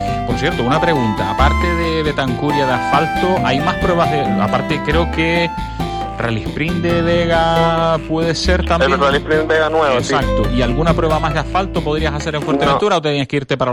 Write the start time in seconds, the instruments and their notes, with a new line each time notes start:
Already playing: upright bass G1, nylon-string guitar B3, flute F5
0.08 cuban tres G4, high bongo, high conga, low conga
0.29 upright bass A1, nylon-string guitar B3, flute G5, high bongo, low bongo, high conga, short guiro
0.51 steel-string acoustic guitar B3 F4, cuban tres G4, high bongo, high conga, short guiro
0.72 steel-string acoustic guitar E3 G3 C4 E4, nylon-string guitar C4, flute A5, high bongo, high conga, long guiro
0.96 cuban tres E4, high conga
1.16 nylon-string guitar C4, flute A5, high bongo, high conga, short guiro
1.38 upright bass D2, steel-string acoustic guitar G3 C4 E4, nylon-string guitar F4, cuban tres A4, flute C6, high bongo, high conga, short guiro
1.60 muted steel-string acoustic guitar stroke, high bongo, high conga, long guiro
1.83 cuban tres F5, high bongo, high conga
2.04 upright bass A1, high bongo, low bongo, high conga, short guiro
2.27 steel-string acoustic guitar A3 C4 F4, cuban tres G4, high bongo, high conga, short guiro
2.49 steel-string acoustic guitar E3 G3 E4, nylon-string guitar C4, cuban tres E4, flute A5, high bongo, high conga, long guiro
2.70 nylon-string guitar B3, flute G5, high conga
2.94 cuban tres A4, high bongo, high conga, short guiro
3.15 upright bass G1, steel-string acoustic guitar G3 C4 E4, cuban tres D4, high bongo, short guiro
3.37 nylon-string guitar B3, flute F5, muted steel-string acoustic guitar stroke, high bongo, high conga, low conga, long guiro
3.58 nylon-string guitar F3, cuban tres G4, flute D5, high bongo, high conga
3.81 upright bass A1, high bongo, low bongo, high conga, short guiro
4.02 nylon-string guitar A3, steel-string acoustic guitar B3 F4, cuban tres G4, flute F5, high bongo, high conga, short guiro
4.24 steel-string acoustic guitar E3 G3 C4 E4, nylon-string guitar G3, flute E5, high bongo, high conga, long guiro
4.48 cuban tres E4, high conga
4.69 high bongo, high conga, short guiro
4.90 upright bass D2, steel-string acoustic guitar G3 C4 E4, nylon-string guitar B3, cuban tres A4, flute G5, high bongo, high conga, short guiro
5.13 nylon-string guitar C4, flute A5, muted steel-string acoustic guitar stroke, high bongo, high conga, long guiro
5.35 cuban tres F5, high bongo, high conga
5.57 upright bass A1, high conga, short guiro
5.79 steel-string acoustic guitar A3 C4 F4, cuban tres G4, low bongo, high conga, short guiro
6.01 steel-string acoustic guitar E3 G3 C4 E4, high bongo, high conga, long guiro
6.24 high conga
6.45 steel-string acoustic guitar E3 G3 C4 E4, high bongo, high conga, short guiro
6.68 upright bass G1, cuban tres G4, high bongo, high conga, short guiro
6.89 cuban tres A4, muted steel-string acoustic guitar stroke, high bongo, high conga, low conga, long guiro
7.11 steel-string acoustic guitar B3 F4, high bongo, high conga, low conga
7.33 upright bass A1, steel-string acoustic guitar G3 B3 F4, high bongo, low bongo, high conga, short guiro
7.55 steel-string acoustic guitar B3 F4, cuban tres B4, high bongo, high conga, short guiro
7.77 steel-string acoustic guitar E3 G3 C4 E4, high bongo, high conga, long guiro
8.01 high conga
8.21 steel-string acoustic guitar E3 G3 C4 E4, high bongo, high conga, short guiro
8.44 upright bass D2, high bongo, high conga, short guiro
8.67 muted steel-string acoustic guitar stroke, high bongo, high conga, long guiro
8.89 steel-string acoustic guitar A3 C4 F4, high bongo, high conga
9.11 upright bass A1, steel-string acoustic guitar D3 A3 C4 F4, high bongo, low bongo, high conga, short guiro
9.33 steel-string acoustic guitar A3 C4 F4, high bongo, high conga, short guiro
9.55 steel-string acoustic guitar E3 G3 C4 E4, high bongo, high conga, long guiro
9.78 high conga
9.99 steel-string acoustic guitar E3 G3 C4 E4, high bongo, high conga, short guiro
10.21 upright bass G1, cuban tres C5, high bongo, high conga, short guiro
10.42 cuban tres D5, muted steel-string acoustic guitar stroke, high bongo, high conga, low conga, long guiro
10.65 steel-string acoustic guitar B3 F4, high bongo, high conga, low conga
10.87 upright bass A1, steel-string acoustic guitar G3 B3 F4, high bongo, low bongo, high conga, short guiro
11.09 steel-string acoustic guitar B3 F4, cuban tres E5, high bongo, high conga, short guiro
11.31 steel-string acoustic guitar E3 G3 C4 E4, high bongo, high conga, long guiro
11.55 high conga
11.75 steel-string acoustic guitar E3 G3 C4 E4, high bongo, high conga, short guiro
11.97 upright bass D2, high bongo, high conga, short guiro
12.19 muted steel-string acoustic guitar stroke, high bongo, high conga, long guiro
12.42 steel-string acoustic guitar A3 C4 F4, high bongo, high conga
12.63 upright bass A1, steel-string acoustic guitar D3 A3 C4 F4, low bongo, high conga, short guiro